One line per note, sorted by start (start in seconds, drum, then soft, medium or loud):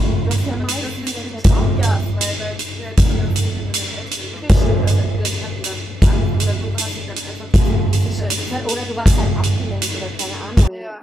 0.31 closed hi-hat soft
0.68 closed hi-hat medium
1.07 closed hi-hat soft
1.44 kick medium
1.44 closed hi-hat medium
1.83 closed hi-hat soft
2.21 closed hi-hat medium
2.59 closed hi-hat soft
2.97 kick medium
2.97 closed hi-hat medium
3.36 closed hi-hat soft
3.74 closed hi-hat medium
4.11 closed hi-hat soft
4.49 kick medium
4.49 closed hi-hat medium
4.87 closed hi-hat soft
5.25 closed hi-hat medium
5.64 closed hi-hat soft
6.02 kick medium
6.02 closed hi-hat medium
6.40 closed hi-hat soft
6.78 closed hi-hat medium
7.16 closed hi-hat soft
7.54 kick medium
7.54 closed hi-hat medium
7.93 closed hi-hat soft
8.30 closed hi-hat medium
8.69 closed hi-hat soft
9.06 kick medium
9.06 closed hi-hat medium
9.43 closed hi-hat soft
9.82 closed hi-hat medium
10.19 closed hi-hat soft
10.57 kick medium
10.57 closed hi-hat medium